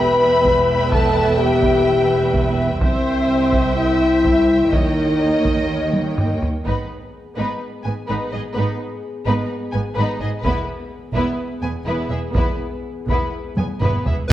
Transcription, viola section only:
Already playing: B4 E5
2.82 C5 E5
4.72 A#4 C#5
6.66 B3
7.38 B3
7.85 B3
8.09 B3
8.33 B3
8.56 B3
9.27 B3
9.74 B3
9.97 B3
10.21 B3
10.45 B3
11.15 B3
11.63 B3
11.87 B3
12.10 B3
12.36 B3
13.09 B3
13.58 B3
13.83 B3
14.08 B3

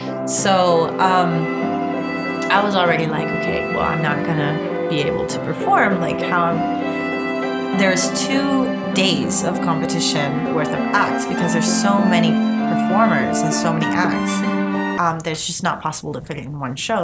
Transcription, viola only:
Already playing: C4
0.39 C4
2.86 B3
5.30 C4
10.15 C4
10.76 C4
11.38 C4
11.99 C4
12.59 D4
13.21 D4
13.82 D4

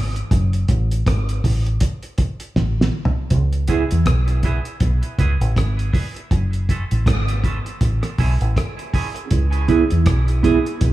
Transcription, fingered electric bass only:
Already playing: G#1
0.32 F#1
0.69 A1
1.07 G#1
1.45 A1
2.56 A1
3.31 C#2
3.92 E2
4.07 B1
4.81 B1
5.19 C#2
5.41 A1
5.57 G#1
6.32 F#1
6.92 A1
7.07 G#1
7.81 A1
8.19 B1
8.42 A1
9.32 C#2
9.92 E2
10.07 B1
10.82 B1

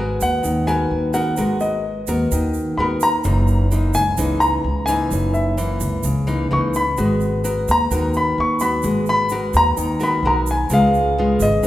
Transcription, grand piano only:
Already playing: G#5
0.22 F#5
0.67 G#5
1.14 F#5
1.61 D#5
2.78 B5
3.03 A#5
3.95 G#5
4.40 A#5
4.86 G#5
5.34 E5
6.53 C#6
6.76 B5
7.71 A#5
8.17 B5
8.40 C#6
8.61 B5
9.09 B5
9.57 A#5
10.03 B5
10.27 A#5
10.51 G#5
10.74 F5
11.42 D#5

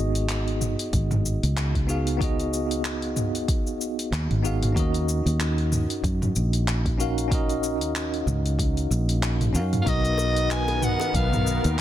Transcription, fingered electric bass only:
Already playing: G#1
0.93 G#1
1.43 C#2
3.80 B1
4.12 D#2
4.30 G#1
4.76 D#2
5.26 D#2
6.04 F#2
6.36 A#1
7.81 D#2
8.27 C#2
8.91 A#1
9.55 F#2
9.86 B1
11.14 B1
11.65 D#2

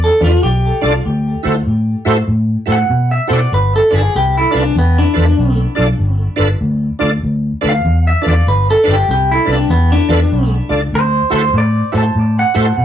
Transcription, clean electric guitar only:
0.04 A4
0.24 F4
0.43 G4
2.72 F#5
3.11 E5
3.33 D5
3.54 B4
3.76 A4
3.96 G#4
4.16 G4
4.38 E4
4.57 D4
4.78 B3
4.98 D4
7.69 F5
8.07 E5
8.28 D5
8.48 B4
8.70 A4
8.91 G4
9.11 G4
9.31 E4
9.53 D4
9.70 B3
9.92 D4
10.95 C5
11.36 C5
11.58 D5
11.98 A5
12.39 F#5

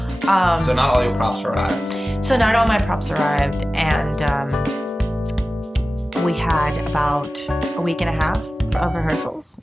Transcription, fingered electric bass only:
Already playing: A#1
0.44 A1
0.59 F#1
0.95 G1
1.55 E1
2.07 F#1
2.80 G1
3.39 F#1
3.54 G#1
3.91 A1
4.51 G1
5.01 A1
5.76 B1
6.37 A1
6.51 A1
7.49 C#2
8.01 A1
8.61 A2
8.73 B1
8.97 A1

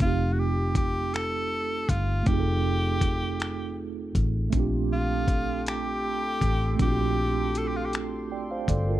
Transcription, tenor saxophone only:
0.02 F4
0.33 F#4
0.39 G4
0.77 G4
1.14 A4
1.89 F4
2.27 G4
4.93 F4
5.69 G4
6.82 G4
7.58 A4
7.68 G4
7.76 F4
7.85 G4

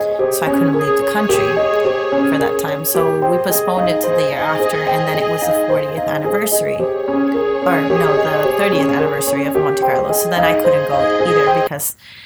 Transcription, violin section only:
Already playing: G#4 C#5
3.22 G#4 D#5
6.52 G#4 C#5
9.82 G#4 D#5

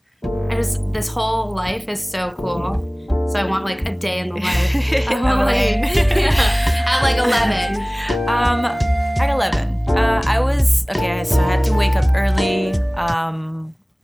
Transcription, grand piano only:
0.22 A#3 D4 F4 A4
2.37 A#3 D4 F4 A4
3.08 C4 D4 F4 A4
4.88 A4
5.09 C5
5.24 D5
5.46 F5
7.01 A#3 D4 F4 A4
8.08 A#3 D4 F4 A#4
9.87 C4 D4 F4 A4
10.95 D4 D#4 F4 A#4
11.31 D4 D#4 F4 A#4
12.37 D4 D#4 F4 A#4

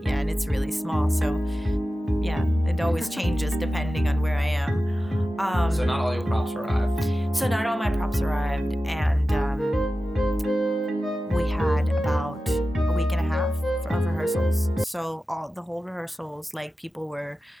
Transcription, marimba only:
0.06 G#3 C4 D#4 G#4
0.50 G#3 C4 D#4 G#4
0.92 G#3 C4 D#4 G#4
1.21 G#3 C4 D#4 G#4
1.65 G#3 C4 D#4 G#4
2.08 G#3 C4 D#4 G#4
2.36 G3 A#3 D#4 G4
2.81 G3 A#3 D#4 G4
3.23 G3 A#3 D#4 G4
3.52 G3 A#3 D#4 G4
3.96 G3 A#3 D#4 G4
4.67 G#3 C4 F4 G#4
5.11 G#3 C4 F4 G#4
5.54 G#3 C4 F4 G#4
5.82 G#3 C4 F4 G#4
6.27 G#3 C4 F4 G#4
6.69 G#3 C4 F4 G#4
6.98 G#3 C#4 F4 G#4
7.42 G#3 C#4 F4 G#4
7.85 G#3 C#4 F4 G#4
8.14 G#3 C#4 F4 G#4
8.58 G#3 C#4 F4 G#4
9.29 G#3 C4 D#4 G#4
9.73 G#3 C4 D#4 G#4
10.15 G#3 C4 D#4 G#4
10.44 G#3 C4 D#4 G#4
10.88 G#3 C4 D#4 G#4
11.31 G#3 C4 D#4 G#4
11.59 G3 A#3 D#4 G4
12.04 G3 A#3 D#4 G4
12.46 G3 A#3 D#4 G4
12.75 G3 A#3 D#4 G4
13.19 G3 A#3 D#4 G4
13.90 G#3 C4 F4 G#4
14.34 G#3 C4 F4 G#4
14.77 G#3 C4 F4 G#4

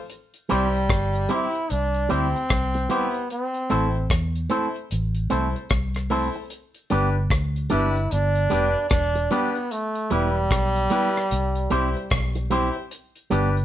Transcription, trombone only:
0.50 G3
1.31 E4
1.71 D4
2.11 C4
2.91 B3
3.32 C4
7.71 E4
8.12 D4
8.91 D4
9.32 B3
9.72 A3
10.12 G3

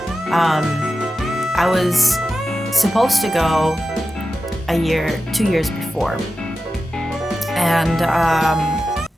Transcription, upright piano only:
0.45 A4 C5
0.54 E4 F#4 A4 B4
1.00 E4 F#4 A4 C5
1.56 A4 D5
1.65 E4 F#4 A4 B4
2.12 A4 C5
2.21 E4 F#4 A4 C5
2.67 B4 C#5
2.75 E4 G4 B4 E5
3.22 E4 G4 B4 C#5
3.77 B4 E5
3.89 E4 G4 B4 E5
4.33 B4 C#5
4.43 E4 G4 B4 C#5
4.88 B4 C#5
4.97 E4 G4 B4 C#5
5.45 E4 G4 B4 C#5
6.00 B4 C#5
6.10 E4 G4 B4 C#5
6.56 B4 E5
6.64 E4 G4 B4 C#5
7.10 B4 D5
7.20 F#4 G#4 B4 D5
7.67 F#4 G#4 B4 E5
8.22 B4 D5
8.31 F#4 G#4 B4 D5
8.78 B4 D5
8.87 F#4 G#4 B4 D5

